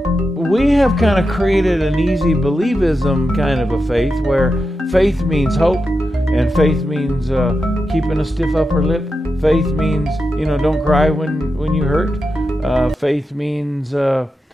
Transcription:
X:1
M:4/4
L:1/16
Q:1/4=111
K:Fdor
V:1 name="Balafon"
d G3 A3 G2 A f2 A e2 d- | d G3 A3 G2 A f3 e2 d- | d G3 A3 G2 A f2 A e2 d- | d G3 A3 G2 A f2 A3 d- |
d G3 A3 G2 A f2 A e2 d- | d G3 A3 G2 A f2 A e2 d |]
V:2 name="Balafon"
F,2 z C2 z F,2 A,2 z E2 z E2 | F,2 z C2 z F,2 A,2 z E2 z E2 | F,2 z C2 z F,2 A,2 z E2 z E2 | F,2 z C2 z F,2 A,2 z E2 z E2 |
F,2 z C2 z F,2 A,2 z E2 z E2 | F,2 z C2 z F,2 A,2 z E2 z E2 |]
V:3 name="Sub bass" clef=bass
F,,,2 z2 F,,,3 E,, A,,,2 A,,,3 A,,,3 | F,,,2 z2 F,,,3 F,,, A,,,2 A,,,3 A,,,3 | F,,,2 z2 F,,,3 F,,, A,,,2 A,,,3 C,,3 | F,,,2 z2 F,,,3 G,,, A,,,2 A,,,3 A,,,3 |
F,,,2 z2 F,,,3 F,,, A,,,2 A,,,3 A,,,3 | F,,,2 z2 F,,,3 F,,, A,,,2 A,,,2 G,,,2 F,,,2 |]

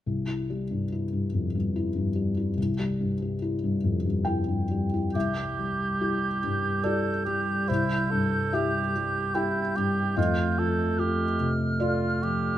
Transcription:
X:1
M:3/4
L:1/16
Q:1/4=72
K:Cdor
V:1 name="Flute"
z12 | z12 | g'12- | g'12- |
g'4 f'8 |]
V:2 name="Cor anglais"
z12 | z12 | G8 A2 G2 | =E2 A2 G4 E2 G2 |
F2 A2 G2 z2 F2 G2 |]
V:3 name="Clarinet" clef=bass
z12 | z12 | G,12- | G,12 |
A,12 |]
V:4 name="Felt piano"
z12 | z8 g4 | =e8 d4 | c4 =e4 g4 |
e8 d4 |]
V:5 name="Felt piano" clef=bass
C,, =E G, G,, E G,, F,, G,, E G,, G, E | C,, G, G,, G, =E G,, F,, G,, E G,, G, E | C,,2 G,2 [=EG]2 G,,2 [EG]2 G,2 | C,,2 G,,2 [=EG]2 G,2 [EG]2 G,,2 |
F,,2 F,2 [FA]2 C,2 [FA]2 F,2 |]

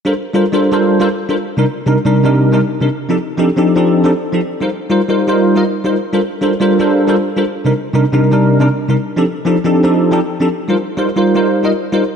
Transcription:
X:1
M:4/4
L:1/16
Q:1/4=158
K:Gm
V:1 name="Tine electric piano"
[G,DFABc] z2 [G,DFABc] z [G,DFABc]2 [G,DFABc]3 [G,DFABc] z2 [G,DFABc] z2 | [C,G,DEB] z2 [C,G,DEB] z [C,G,DEB]2 [C,G,DEB]3 [C,G,DEB] z2 [C,G,DEB] z2 | [F,CDEGA] z2 [F,CDEGA] z [F,CDEGA]2 [F,CDEGA]3 [F,CDEGA] z2 [F,CDEGA] z2 | [G,EFBc] z2 [G,EFBc] z [G,EFBc]2 [G,EFBc]3 [G,EFBe] z2 [G,EFBc] z2 |
[G,DFABc] z2 [G,DFABc] z [G,DFABc]2 [G,DFABc]3 [G,DFABc] z2 [G,DFABc] z2 | [C,G,DEB] z2 [C,G,DEB] z [C,G,DEB]2 [C,G,DEB]3 [C,G,DEB] z2 [C,G,DEB] z2 | [F,CDEGA] z2 [F,CDEGA] z [F,CDEGA]2 [F,CDEGA]3 [F,CDEGA] z2 [F,CDEGA] z2 | [G,EFBc] z2 [G,EFBc] z [G,EFBc]2 [G,EFBc]3 [G,EFBe] z2 [G,EFBc] z2 |]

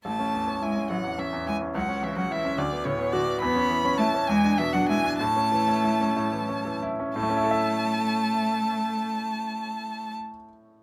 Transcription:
X:1
M:6/8
L:1/16
Q:3/8=65
K:A
V:1 name="Violin"
a4 g2 f2 e2 g2 | f2 e f e2 d2 c2 d2 | b4 a2 g2 e f g2 | a8- a2 z2 |
a12- | a12 |]
V:2 name="Grand piano"
A,,, C E,, C E C A,,, E,, C E,, E C | C,, C C, C E C D,, B, A,, B, F B, | E,, C E, C E C E,, D B,, D E D | A,, C E, C E C A,, E, C E, E C |
[A,,A,CEAe]12- | [A,,A,CEAe]12 |]
V:3 name="Cello" clef=bass
A,4 G,2 F,2 E,2 G,2 | F,2 E, F, E,2 D,2 C,2 D,2 | B,4 A,2 G,2 E, F, G,2 | A,8- A,2 z2 |
A,12- | A,12 |]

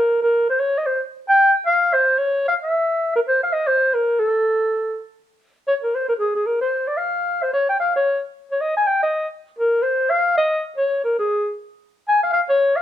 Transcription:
X:1
M:4/4
L:1/8
Q:"Swing" 1/4=224
K:Cphr
V:1 name="Clarinet"
B B2 c d e c z | z g2 z f2 c2 | d2 f =e4 B | [K:Ab] c f e c2 B2 =A- |
=A4- A z3 | z2 d B c B A A | B c2 =d f3 c | d g f d2 z2 d |
e a g e2 z2 B- | B c2 f2 e2 z | d2 B A3 z2 | z2 a f f d2 f |]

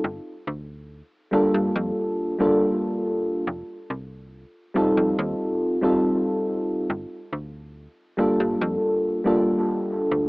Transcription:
X:1
M:4/4
L:1/16
Q:1/4=70
K:Gm
V:1 name="FM electric piano"
z6 [G,B,DFA]4- [G,B,DFA] [G,B,DFA]4- [G,B,DFA] | z6 [G,CEFA]4- [G,CEFA] [G,CEFA]4- [G,CEFA] | z6 [G,B,DFA]4- [G,B,DFA] [G,B,DFA]4- [G,B,DFA] |]
V:2 name="FM bass" clef=bass
G,,, z D,,3 z G,,, G,, F,, z2 F,,, z4 | F,,, z C,,3 z F,,, F,, E,, z2 E,,, z4 | G,,, z D,,3 z G,,, G,, F,, z2 F,,, z3 D,, |]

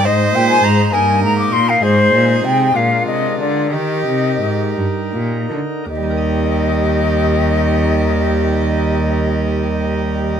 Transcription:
X:1
M:6/8
L:1/16
Q:3/8=56
K:Eb
V:1 name="Flute"
e2 g a b2 a2 b d' c' f | c4 g2 f2 e2 d2 | e6 z6 | e12- |
e12 |]
V:2 name="Violin"
c6 B6 | A6 F6 | G8- G z3 | G12- |
G12 |]
V:3 name="Pipe organ"
[A,Ec]6 [B,Ee]6 | [A,Ec]6 [A,DB]6 | [EB]12 | [E,G,EBe]12- |
[E,G,EBe]12 |]
V:4 name="Pipe organ" clef=bass
A,,2 B,,2 A,,2 G,,2 A,,2 B,,2 | A,,2 B,,2 C,2 B,,2 C,2 D,2 | E,2 C,2 A,,2 G,,2 B,,2 D,2 | z12 |
z12 |]
V:5 name="Cello" clef=bass
A,,2 B,,2 A,,2 G,,2 A,,2 B,,2 | A,,2 B,,2 C,2 B,,2 C,2 D,2 | E,2 C,2 A,,2 G,,2 B,,2 D,2 | E,,12- |
E,,12 |]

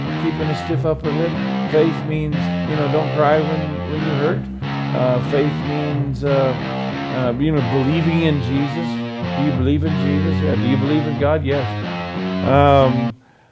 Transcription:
X:1
M:4/4
L:1/8
Q:1/4=92
K:Cphr
V:1 name="Distorted electric guitar" clef=bass
E,, F,, C,, E,, C,, D,, C,, F,, | C,,2 F,,2 C,, C,, D,,2 | E,, F,, C,, E,, C,, D,, C,, F,, | F,,2 B,,2 F,, F,, ^F,,2 |
A,, B,, F,, A,, F,, ^F,, =F,, B,, |]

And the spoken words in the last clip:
keeping a stiff upper lip. Faith means, you know, don't cry when, when you hurt. Uh, faith means, uh, uh you know, believing in Jesus. Do you believe in Jesus? Yeah. Do you believe in God? Yes. Um,